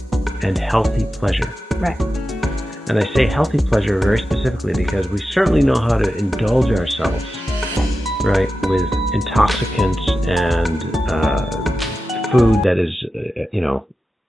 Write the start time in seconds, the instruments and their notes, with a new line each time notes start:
0.12 808-style bass B1, synth pluck A3 D4 F#4 B4, kick, shaker
0.27 cross-stick, shaker
0.41 shaker
0.56 808-style bass G#1, closed hi-hat, shaker
0.70 shaker
0.84 808-style bass F#1, synth pluck A3 E4 F#4 C#5, kick, shaker
0.99 shaker
1.13 closed hi-hat, shaker
1.28 kick, shaker
1.42 cross-stick, shaker
1.57 shaker
1.71 808-style bass C#2, synth pluck A3 E4 F#4 C#5, kick, cross-stick, closed hi-hat, shaker
1.86 shaker
2.00 808-style bass F#1, synth pluck A3 E4 F#4 C#5, kick, shaker
2.14 nylon-string guitar C#4 A4, shaker
2.29 nylon-string guitar A3 F#4, closed hi-hat, shaker
2.43 808-style bass F#1, nylon-string guitar E3 C#4, synth pluck A3 E4 F#4 C#5, kick, cross-stick, shaker
2.58 shaker
2.72 shaker
2.87 closed hi-hat, shaker
3.01 cross-stick, shaker
3.15 808-style bass C#2, synth pluck G#3 C#4 F#4 C#5, kick, shaker
3.30 shaker
3.44 closed hi-hat, shaker
3.59 808-style bass B1, kick, shaker
3.73 cross-stick, shaker
3.87 shaker
4.02 808-style bass B1, synth pluck G#3 C#4 F#4 C#5, kick, cross-stick, closed hi-hat, shaker
4.16 shaker
4.30 808-style bass C#2, synth pluck G#3 C#4 F#4 C#5, kick, shaker
4.45 shaker
4.60 closed hi-hat, shaker
4.74 808-style bass C#2, synth pluck G#3 C#4 F#4 C#5, kick, shaker
4.88 cross-stick, shaker
5.03 shaker
5.17 808-style bass B1, closed hi-hat, shaker
5.32 shaker
5.46 808-style bass D2, synth pluck A3 D4 F#4 D5, kick, shaker
5.61 shaker
5.75 closed hi-hat, shaker
5.89 kick, shaker
6.04 cross-stick, shaker
6.18 shaker
6.32 808-style bass A1, synth pluck A3 D4 F#4 D5, kick, cross-stick, closed hi-hat, shaker
6.47 shaker
6.61 808-style bass C#2, synth pluck G#3 C#4 F4 C#5, kick, reverse cymbal, shaker
6.76 shaker
6.90 closed hi-hat, shaker
7.04 808-style bass C#2, synth pluck G#3 C#4 F4 C#5, kick, cross-stick, shaker
7.19 shaker
7.33 nylon-string guitar F3 C#4, shaker
7.48 nylon-string guitar G#3 F4, kick, closed hi-hat, shaker
7.62 nylon-string guitar F3 C#4, cross-stick, shaker
7.76 808-style bass B1, ambient pad D3 A3 B3 F#4, synth pluck A3 D4 F#4 B4, kick, crash, shaker
7.91 shaker
8.06 synth bell B5, closed hi-hat, shaker
8.20 808-style bass A1, kick, shaker
8.34 cross-stick, shaker
8.49 shaker
8.63 808-style bass A1, synth pluck A3 D4 F#4 B4, synth bell B5, kick, cross-stick, closed hi-hat, shaker
8.78 shaker
8.92 808-style bass B1, synth pluck A3 D4 F#4 B4, synth bell B5, kick, shaker
9.07 shaker
9.21 closed hi-hat, shaker
9.35 808-style bass B1, synth pluck A3 D4 F#4 B4, kick, shaker
9.50 cross-stick, clap, shaker
9.64 shaker
9.79 808-style bass G#1, synth bell B5, closed hi-hat, shaker
9.93 shaker
10.07 808-style bass F#1, ambient pad C#3 F#3 A3 E4, synth pluck A3 E4 F#4 C#5, kick, shaker
10.22 shaker
10.36 synth bell A5, closed hi-hat, shaker
10.51 kick, shaker
10.65 cross-stick, shaker
10.80 shaker
10.94 808-style bass C#2, synth pluck A3 E4 F#4 C#5, synth bell A5, kick, closed hi-hat, shaker
11.08 shaker
11.23 808-style bass F#1, synth pluck A3 E4 F#4 C#5, synth bell A5, kick, shaker
11.37 shaker
11.52 closed hi-hat, shaker
11.66 808-style bass F#1, synth pluck A3 E4 F#4 C#5, kick, cross-stick, shaker
11.80 clap, shaker
11.95 shaker
12.09 synth bell F#5, closed hi-hat, shaker
12.24 cross-stick, shaker
12.31 soft synth lead G5
12.38 808-style bass C#2, synth pluck G#3 C#4 F#4 C#5, ambient pad G#3 F#4, soft synth lead G#5, kick, shaker
12.53 shaker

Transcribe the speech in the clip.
and healthy pleasure. Right. And I say healthy pleasure very specifically because we certainly know how to indulge ourselves Right. right, with intoxicants and uh, food that is, uh, you know,